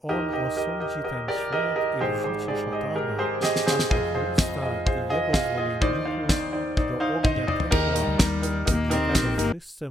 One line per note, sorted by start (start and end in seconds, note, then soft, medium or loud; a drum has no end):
0.09 1.96 D#2 soft
0.09 1.96 D#3 soft
0.09 0.30 G4 medium
0.09 0.30 A#4 medium
0.09 0.31 D#5 medium
0.33 0.54 G4 medium
0.33 0.55 A#4 medium
0.33 0.55 D#5 medium
0.56 0.78 G4 medium
0.56 0.78 A#4 medium
0.56 0.78 D#5 medium
0.80 1.02 G4 medium
0.80 1.02 A#4 soft
0.80 1.02 D#5 medium
1.04 1.26 G4 medium
1.04 1.26 A#4 medium
1.04 1.26 D#5 medium
1.28 1.50 G4 medium
1.28 1.50 A#4 medium
1.28 1.50 D5 medium
1.53 1.74 G4 medium
1.53 1.74 A#4 medium
1.53 1.74 D#5 medium
1.76 1.97 G4 medium
1.76 1.97 A#4 medium
1.76 1.97 D#5 medium
2.00 3.87 G#1 medium
2.00 3.87 G#2 medium
2.00 2.22 G4 medium
2.00 2.22 G#4 medium
2.00 2.22 C5 medium
2.23 2.45 G4 medium
2.23 2.45 G#4 medium
2.23 2.45 C5 medium
2.48 2.69 G4 medium
2.48 2.69 G#4 medium
2.48 2.69 D5 medium
2.72 2.93 G4 medium
2.72 2.93 G#4 soft
2.72 2.93 D#5 medium
2.95 3.17 G4 medium
2.95 3.17 G#4 medium
2.95 3.17 A#4 medium
3.18 3.40 G4 medium
3.18 3.40 G#4 medium
3.18 3.41 C5 medium
3.42 3.64 G4 medium
3.42 3.64 G#4 medium
3.42 3.64 D#5 medium
3.42 snare soft
3.56 snare soft
3.66 3.88 G4 medium
3.66 3.88 G#4 medium
3.66 3.88 C5 medium
3.66 snare medium
3.79 snare medium
3.90 5.78 F1 medium
3.90 5.77 F2 medium
3.90 4.12 F4 medium
3.90 4.12 G#4 medium
3.90 4.12 D#5 medium
3.90 kick medium
4.14 4.36 F4 medium
4.14 4.36 G#4 medium
4.14 4.36 C5 medium
4.38 4.60 F4 medium
4.38 4.60 G#4 medium
4.38 4.60 D#5 medium
4.38 kick medium
4.38 snare medium
4.62 4.84 F4 medium
4.62 4.83 G#4 medium
4.62 4.84 D#5 medium
4.86 5.07 F4 medium
4.86 5.07 G#4 medium
4.86 5.07 C5 medium
4.86 kick medium
5.09 5.31 F4 medium
5.09 5.31 G#4 medium
5.09 5.32 D#5 medium
5.33 5.55 F4 medium
5.33 5.55 G#4 medium
5.33 5.55 D#5 medium
5.33 kick medium
5.33 snare medium
5.57 5.79 F4 medium
5.57 5.79 G#4 medium
5.57 5.79 D#5 medium
5.81 7.68 D#2 medium
5.81 7.68 D#3 medium
5.81 6.03 D#4 medium
5.81 6.03 C5 medium
5.81 6.03 D5 medium
5.81 kick medium
6.05 6.27 D#4 medium
6.05 6.27 C5 medium
6.05 6.27 F5 medium
6.29 6.50 D#4 medium
6.29 6.50 C5 medium
6.29 6.51 D5 medium
6.29 kick medium
6.29 snare medium
6.52 6.74 D#4 medium
6.52 6.74 C5 medium
6.52 6.74 D5 medium
6.77 6.98 D#4 medium
6.77 6.98 C5 medium
6.77 6.99 D5 medium
6.77 kick medium
7.00 7.22 D#4 medium
7.00 7.22 C5 medium
7.00 7.22 F5 medium
7.23 7.45 D#4 medium
7.23 7.46 C5 medium
7.23 7.46 D#5 loud
7.23 kick medium
7.23 high tom soft
7.36 mid tom soft
7.47 7.69 D#4 medium
7.47 7.69 C5 medium
7.47 7.69 D5 medium
7.47 mid tom medium
7.60 floor tom medium
7.71 8.05 D#2 medium
7.71 8.39 D#3 medium
7.71 7.93 D#4 medium
7.71 7.93 G4 medium
7.71 7.93 A#4 loud
7.71 kick loud
7.71 crash medium
7.95 8.17 D#4 medium
7.95 8.17 G4 medium
7.95 8.17 A#4 medium
7.95 closed hi-hat medium
7.99 8.65 G3 medium
8.07 8.19 D2 medium
8.18 8.64 D#2 medium
8.18 8.40 D#4 medium
8.18 8.40 G4 medium
8.18 8.41 A#4 medium
8.18 kick loud
8.18 snare loud
8.18 closed hi-hat medium
8.42 8.64 D#4 medium
8.42 8.64 G4 medium
8.42 8.65 A#4 medium
8.42 closed hi-hat medium
8.65 9.12 D#2 medium
8.65 8.88 D#4 medium
8.65 8.88 G4 medium
8.65 8.88 A#4 medium
8.65 kick medium
8.65 closed hi-hat medium
8.70 8.94 A#3 medium
8.90 9.40 C4 medium
8.90 9.12 D#4 medium
8.90 9.12 G4 medium
8.90 9.12 A#4 medium
8.90 closed hi-hat medium
9.13 9.37 A#1 medium
9.13 9.36 D#4 medium
9.13 9.36 G4 medium
9.13 9.36 A#4 medium
9.13 kick loud
9.13 snare loud
9.13 closed hi-hat medium
9.37 9.53 G1 medium
9.37 9.53 A#3 medium
9.37 9.53 D#4 medium
9.37 9.53 G4 medium
9.37 9.53 A#4 medium
9.37 closed hi-hat medium